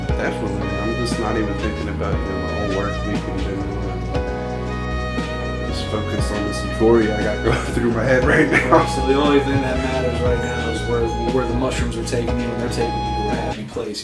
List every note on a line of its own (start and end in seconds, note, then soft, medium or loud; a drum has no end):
0.00 12.25 D#3 medium
0.00 0.09 B3 medium
0.00 0.09 D#4 medium
0.00 0.11 F#4 medium
0.00 0.09 G#4 medium
0.00 0.10 A#4 medium
0.09 1.57 B1 loud
0.09 1.58 B2 medium
0.09 4.13 G#3 medium
0.09 0.57 B3 medium
0.09 13.53 B3 medium
0.09 0.57 D#4 medium
0.09 0.57 G#4 medium
0.09 2.11 G#4 medium
0.09 0.58 A#4 medium
0.09 0.58 B4 loud
0.09 kick loud
0.09 floor tom loud
0.60 1.08 B3 medium
0.60 1.08 D#4 medium
0.60 1.08 G#4 medium
0.60 1.08 A#4 medium
0.60 1.09 C#5 medium
0.60 1.58 D#5 loud
1.10 2.07 B3 medium
1.10 2.07 D#4 medium
1.10 2.07 G#4 medium
1.10 2.07 A#4 medium
1.10 2.08 B4 medium
1.10 snare loud
1.62 2.60 D#2 medium
1.62 1.82 C#5 medium
1.62 floor tom medium
2.12 3.08 B3 medium
2.12 3.09 D#4 medium
2.12 6.15 F#4 medium
2.12 3.09 G#4 medium
2.12 3.09 A#4 medium
2.12 3.09 C#5 medium
2.12 3.62 D#5 loud
2.12 kick loud
2.12 floor tom medium
2.64 3.61 A#1 medium
2.88 floor tom medium
3.13 4.10 B3 medium
3.13 4.10 D#4 medium
3.13 4.10 G#4 medium
3.13 4.10 A#4 medium
3.13 4.11 B4 medium
3.13 snare loud
3.39 floor tom medium
3.64 4.12 A#1 medium
3.64 floor tom medium
4.14 5.64 B1 loud
4.14 8.18 G#3 medium
4.14 4.63 B3 loud
4.14 4.63 D#4 loud
4.14 4.63 F#4 loud
4.14 4.63 G#4 loud
4.14 4.64 B4 loud
4.14 kick loud
4.14 floor tom loud
4.66 5.14 B3 medium
4.66 5.14 D#4 medium
4.66 5.15 F#4 medium
4.66 5.15 G#4 medium
4.66 5.15 B4 medium
4.66 5.70 D#5 loud
4.91 floor tom medium
5.16 6.13 B3 medium
5.16 6.13 D#4 medium
5.16 6.14 F#4 medium
5.16 6.14 G#4 medium
5.16 6.14 A#4 medium
5.16 snare loud
5.68 6.16 F#1 medium
5.68 6.20 C#5 medium
5.68 floor tom medium
6.18 7.67 B1 medium
6.18 7.15 B3 medium
6.18 7.15 D#4 medium
6.18 7.15 F#4 medium
6.18 7.15 G#4 medium
6.18 12.25 G#4 medium
6.18 7.16 C#5 medium
6.18 6.96 D#5 loud
6.18 kick loud
6.18 floor tom medium
6.95 7.71 F#5 loud
6.95 floor tom medium
7.19 8.16 B3 medium
7.19 8.16 D#4 medium
7.19 8.17 F#4 medium
7.19 8.17 G#4 medium
7.19 8.17 B4 medium
7.19 snare loud
7.46 floor tom medium
7.71 8.19 A#1 medium
7.71 floor tom medium
8.22 9.71 B1 loud
8.22 9.71 B2 medium
8.22 12.25 G#3 medium
8.22 8.70 B3 loud
8.22 8.71 D#4 loud
8.22 8.71 G#4 loud
8.22 8.71 A#4 loud
8.22 8.71 B4 loud
8.22 kick medium
8.22 floor tom loud
8.73 9.21 B3 medium
8.73 9.21 D#4 medium
8.73 9.22 G#4 medium
8.73 9.22 A#4 medium
8.73 9.22 C#5 medium
8.73 9.77 G#5 loud
8.98 floor tom medium
9.23 10.20 D#3 medium
9.23 10.20 B3 medium
9.23 10.21 G#4 medium
9.23 10.21 A#4 medium
9.23 10.21 B4 medium
9.23 snare loud
9.74 10.73 D#2 medium
9.74 10.27 E5 medium
9.74 floor tom medium
10.25 11.22 B3 medium
10.25 11.22 D#4 medium
10.25 11.22 G#4 medium
10.25 11.22 A#4 medium
10.25 11.23 B4 medium
10.25 11.02 F#5 loud
10.25 kick loud
10.25 floor tom medium
10.76 11.74 A#1 medium
11.01 11.74 G#5 medium
11.01 floor tom medium
11.26 12.23 B3 medium
11.26 12.23 D#4 medium
11.26 12.23 G#4 medium
11.26 12.24 A#4 medium
11.26 12.24 B4 medium
11.26 snare loud
11.53 floor tom medium
11.78 12.26 A#1 medium
11.78 kick medium
11.78 floor tom medium
12.27 13.53 B1 loud
12.27 13.53 D#3 medium
12.27 13.53 G#3 medium
12.27 12.77 B3 loud
12.27 12.77 D#4 loud
12.27 12.77 F#4 loud
12.27 13.53 F#4 medium
12.27 12.77 G#4 loud
12.27 12.77 B4 loud
12.27 kick loud
12.27 floor tom loud
12.80 13.28 B3 medium
12.80 13.28 D#4 medium
12.80 13.29 F#4 medium
12.80 13.29 G#4 medium
12.80 13.29 C#5 medium
12.80 13.53 G#5 loud
13.06 floor tom medium
13.29 13.53 B3 medium
13.29 13.53 D#4 medium
13.29 13.53 F#4 medium
13.29 13.53 G#4 medium
13.29 13.53 A#4 medium
13.29 snare loud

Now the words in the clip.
definitely. I'm just not even thinking about you know my whole work week in general and just focus on this euphoria I got going through my head right now. Right, so the only thing that matters right now is where where the mushrooms are taking you, and they're taking you to a happy place.